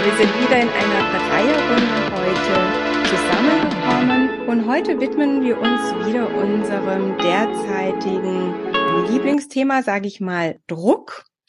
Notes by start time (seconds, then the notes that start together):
Already playing: A1
0.03 A3 E4 G#4 A4 B4 C#5, closed hi-hat
0.14 G#4
0.23 B4, snare, closed hi-hat
0.33 A3 E4 G#4 A4 B4 C#5
0.42 A4, closed hi-hat
0.53 B4, kick
0.61 A3 E4 G#4 A4 B4 C#5, closed hi-hat
0.72 G#4
0.81 B4, kick, open hi-hat
0.92 A4
1.00 D2 D3 D4 F4 A4 B4 E5, kick, closed hi-hat
1.11 D5
1.20 B4, closed hi-hat
1.30 D3 D4 F4 A4 B4 E5
1.39 D5, closed hi-hat
1.50 B4, closed hi-hat
1.54 closed hi-hat
1.58 D3 D4 F4 B4 E5, closed hi-hat
1.69 D5
1.78 B4, snare, closed hi-hat
1.88 D3 D4 F4 A4 B4 E5
1.97 D5, closed hi-hat
2.08 B4, kick
2.16 D3 D4 F4 B4 E5, closed hi-hat
2.27 D5
2.36 B4, kick, open hi-hat
2.46 A4
2.55 D2 D3 D4 F4 A4 B4 D5 E5, kick, closed hi-hat
2.66 B4
2.74 B4, closed hi-hat
2.85 D3 D4 F4 B4 D5 E5
2.94 B4, closed hi-hat
3.05 A4, snare, closed hi-hat
3.09 closed hi-hat
3.13 D3 D4 F4 B4 D5 E5, closed hi-hat
3.24 B4
3.32 A1 B4, snare, closed hi-hat, high tom
3.43 D3 D4 F4 B4 D5 E5, high tom
3.52 A5, closed hi-hat
3.63 D3 D4 D5 A5, kick, mid tom
3.71 A5, closed hi-hat, mid tom
3.82 D3 D4 F4 B4 E5 A5
3.90 B1 A5, mid tom, open hi-hat
4.01 B4, mid tom
4.08 A2 E3 A3 B3 C#4 E4 G#4 A4 B4, sub drop
4.12 G#4
4.21 A4
4.29 A4
4.40 B4
4.49 A4
4.59 G#4
4.68 B4
4.77 A3 B3 C#4 E4 A4
4.81 G#4
4.87 A4
4.98 B4
5.07 A4
5.17 G#4
5.26 B4
5.37 A4
5.45 A4
5.56 B4
5.63 A3 B3 C#4 E4 G#4 A4
5.76 G#4
5.84 B4
5.95 A4
6.03 A4
6.14 B4
6.23 A4
6.31 A3 B3 C#4 E4 G#4
6.42 B4
6.53 A4
6.61 A4
6.72 B4
6.81 A4
6.92 G#4
7.00 B4
7.11 A4
7.17 F#2 F#3 A3 C#4 E4 G#4
7.21 G#4
7.30 A4
7.39 G#4
7.50 F#4
7.58 A4
7.69 G#4
7.78 G#4
7.86 F#3 A3 C#4 E4 A4
7.90 G#4
7.97 G#4
8.08 F#4
8.16 A4
8.27 G#4
8.36 G#4
8.46 A4
8.55 G#4
8.66 F#4
8.72 F#3 A3 C#4 E4 A4 C#5
8.76 G#4
8.85 G#4
8.94 G#4
9.04 A4
9.13 G#4
9.24 F#4